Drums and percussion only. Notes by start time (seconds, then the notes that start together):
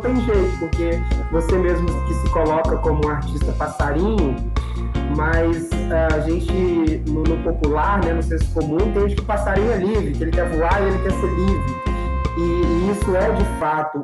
0.15 closed hi-hat
0.34 kick, open hi-hat
0.54 closed hi-hat
0.73 kick, closed hi-hat
0.92 closed hi-hat
1.11 kick, cross-stick, closed hi-hat
1.49 kick, cross-stick, closed hi-hat
1.68 closed hi-hat
1.88 kick, closed hi-hat
2.26 kick, closed hi-hat
2.46 closed hi-hat
2.64 kick, closed hi-hat
2.84 closed hi-hat
3.03 kick, cross-stick, closed hi-hat
3.22 closed hi-hat
3.41 kick, open hi-hat
3.79 kick, closed hi-hat
3.99 closed hi-hat
4.18 kick, cross-stick, closed hi-hat
4.38 closed hi-hat
4.56 kick, cross-stick, closed hi-hat
4.76 closed hi-hat
4.95 kick, closed hi-hat
5.15 closed hi-hat
5.33 kick, closed hi-hat
5.53 closed hi-hat
5.71 kick, closed hi-hat
6.10 kick, cross-stick, closed hi-hat
6.29 closed hi-hat
6.49 kick, open hi-hat
6.68 closed hi-hat
6.87 kick, closed hi-hat
7.07 closed hi-hat
7.26 kick, cross-stick, closed hi-hat
7.64 kick, cross-stick, closed hi-hat
7.83 closed hi-hat
8.03 kick, closed hi-hat
8.22 closed hi-hat
8.41 kick, closed hi-hat
8.61 closed hi-hat
8.80 kick, closed hi-hat
8.99 closed hi-hat
9.18 kick, cross-stick, closed hi-hat
9.37 closed hi-hat
9.56 kick, open hi-hat
9.76 closed hi-hat
9.95 kick, closed hi-hat
10.14 closed hi-hat
10.33 kick, cross-stick, closed hi-hat
10.52 closed hi-hat
10.71 kick, cross-stick, closed hi-hat
10.90 closed hi-hat
11.10 kick, closed hi-hat
11.48 kick, closed hi-hat
11.68 closed hi-hat
11.86 kick, closed hi-hat
12.25 kick, cross-stick, closed hi-hat
12.44 closed hi-hat
12.63 kick, open hi-hat
13.02 kick, closed hi-hat
13.21 closed hi-hat
13.40 kick, closed hi-hat